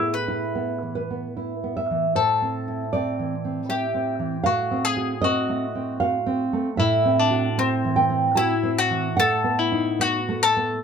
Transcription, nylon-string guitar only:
0.00 2.12 A2 medium
0.00 0.44 B3 soft
0.00 0.91 G#4 medium
0.28 0.71 E4 soft
0.55 0.99 B3 soft
0.83 1.26 E3 soft
0.95 1.73 B4 medium
1.10 1.53 B3 soft
1.37 1.76 E4 soft
1.64 2.06 B3 soft
1.77 2.14 E5 medium
1.91 2.16 E3 soft
2.15 4.42 A2 medium
2.15 2.91 C5 medium
2.42 2.84 C4 soft
2.68 3.09 E4 soft
2.93 3.34 C4 medium
2.93 3.66 D5 medium
3.19 3.60 E3 soft
3.45 3.85 C4 soft
3.69 4.10 E4 soft
3.69 4.43 E5 medium
3.94 4.36 C4 soft
4.19 4.46 E3 soft
4.44 6.53 A2 medium
4.44 5.19 F5 medium
4.71 5.13 C4 medium
4.97 5.39 F#4 medium
5.22 5.65 C4 medium
5.22 5.98 D#5 loud
5.49 5.91 A3 soft
5.75 6.17 C4 soft
6.00 6.43 F#4 medium
6.00 6.76 F5 loud
6.26 6.69 C4 medium
6.53 6.78 A3 medium
6.77 9.14 A2 medium
6.77 7.92 E5 medium
7.05 7.47 C4 medium
7.31 7.73 F#4 medium
7.58 8.00 C4 medium
7.85 8.27 E3 medium
7.96 8.35 G5 medium
8.10 8.53 C4 medium
8.35 8.80 F#4 medium
8.35 9.15 A5 medium
8.63 9.07 C4 medium
8.91 9.18 E3 medium
9.17 10.84 A2 medium
9.17 10.38 F#5 loud
9.44 9.90 B3 medium
9.72 10.18 D#4 medium
9.99 10.45 B3 medium
10.29 10.73 A3 medium
10.57 10.84 B3 medium

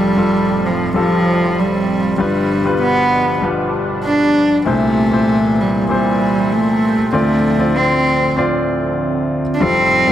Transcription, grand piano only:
0.00 2.15 F1 medium
0.00 2.15 F2 soft
0.00 0.10 G3 medium
0.00 0.10 F4 medium
0.00 0.11 A4 medium
0.17 0.82 G3 medium
0.17 0.83 F4 medium
0.17 0.83 A4 medium
0.94 1.99 G3 medium
0.94 1.99 F4 medium
0.94 2.00 A4 medium
2.18 4.63 G1 medium
2.18 4.63 G2 soft
2.18 2.58 G3 medium
2.18 2.58 F4 medium
2.18 2.59 B4 medium
2.64 3.30 G3 medium
2.64 3.31 F4 soft
2.64 3.31 B4 medium
3.42 4.46 G3 medium
3.42 4.47 F4 medium
3.42 4.47 B4 medium
4.65 7.10 C2 medium
4.65 5.05 A#2 medium
4.65 7.10 C3 medium
4.65 5.05 E4 medium
4.65 5.06 C5 medium
5.11 5.77 A#2 medium
5.11 5.78 E4 medium
5.11 5.78 C5 medium
5.89 6.94 A#2 medium
5.89 6.94 E4 soft
5.89 6.95 C5 medium
7.13 9.57 D2 medium
7.13 9.57 D3 medium
7.13 7.52 C4 medium
7.13 7.53 F4 medium
7.13 7.53 D5 medium
7.59 8.25 C4 medium
7.59 8.25 F4 medium
7.59 8.26 D5 medium
8.37 9.41 C4 medium
8.37 9.42 F4 medium
8.37 9.42 D5 medium
9.60 10.12 F1 soft
9.60 10.12 F2 medium
9.60 10.00 G3 medium
9.60 10.01 F4 soft
9.60 10.01 A4 medium
10.07 10.12 G3 medium
10.07 10.12 F4 medium

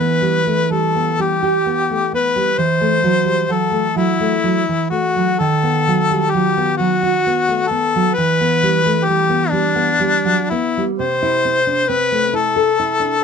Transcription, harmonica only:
0.00 0.73 B4 medium
0.72 1.22 A4 medium
1.21 2.14 G4 medium
2.14 2.60 B4 medium
2.58 3.53 C5 medium
3.52 3.98 A4 medium
3.97 4.90 E4 medium
4.90 5.41 F#4 medium
5.39 6.32 A4 medium
6.31 6.77 G4 medium
6.77 7.69 F#4 medium
7.67 8.16 A4 medium
8.15 9.06 B4 medium
9.05 9.51 G4 medium
9.49 10.51 D4 medium
10.50 10.84 E4 medium
10.99 11.90 C5 medium
11.88 12.37 B4 medium
12.35 13.24 A4 medium

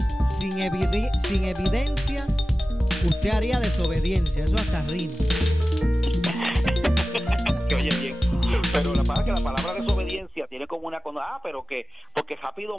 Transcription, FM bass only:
0.00 0.13 G1 medium
0.20 0.34 C2 medium
0.82 1.19 G1 loud
1.66 2.23 G1 medium
2.28 2.42 G1 medium
2.49 2.85 D#1 loud
3.53 3.89 A#1 loud
3.95 4.09 D#1 loud
4.16 4.52 D#1 loud
5.20 5.34 A#1 medium
5.41 5.77 D#2 medium
5.82 6.19 A#1 loud
6.66 6.80 A#1 medium
6.87 7.00 D2 loud
7.49 7.85 A#1 loud
8.32 8.89 A#1 medium
8.95 9.09 A#1 loud
9.16 9.52 D#1 loud

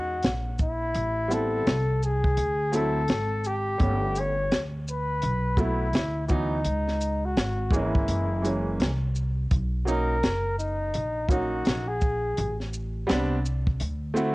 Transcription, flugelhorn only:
0.00 0.32 F#4 medium
0.61 1.35 E4 loud
1.34 2.03 A4 loud
2.05 2.77 G#4 medium
2.75 3.48 A4 loud
3.47 4.21 G4 loud
4.20 4.64 C#5 loud
4.90 5.62 B4 medium
5.60 6.25 E4 loud
6.27 6.33 E4 medium
6.32 7.27 D#4 loud
7.25 7.74 F#4 medium
7.76 8.77 E4 medium
9.89 10.55 A#4 loud
10.59 11.31 D#4 medium
11.30 11.89 F#4 loud
11.88 12.59 G#4 medium

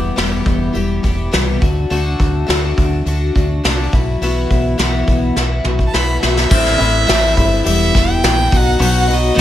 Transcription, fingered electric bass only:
0.00 0.12 E1 medium
0.17 0.40 E1 medium
0.46 0.69 E1 medium
0.75 0.98 E1 medium
1.04 1.27 E1 medium
1.34 1.56 C2 medium
1.62 1.85 D2 medium
1.91 2.14 D2 medium
2.20 2.43 D2 medium
2.49 2.72 D2 medium
2.78 3.01 D2 medium
3.06 3.29 D2 medium
3.36 3.59 D2 medium
3.64 3.87 C2 medium
3.93 4.16 B1 medium
4.21 4.44 B1 medium
4.51 4.74 B1 medium
4.79 5.02 B1 medium
5.08 5.31 B1 medium
5.36 5.59 B1 medium
5.65 5.88 B1 medium
5.94 6.17 B1 medium
6.23 6.46 B1 medium
6.51 6.76 A1 medium
6.80 7.05 A1 medium
7.09 7.34 A1 medium
7.37 7.62 G1 medium
7.66 7.90 E1 medium
7.95 8.20 E1 medium
8.23 8.48 A#1 medium
8.53 8.77 B1 medium
8.80 9.29 B1 medium
9.37 9.41 B1 medium

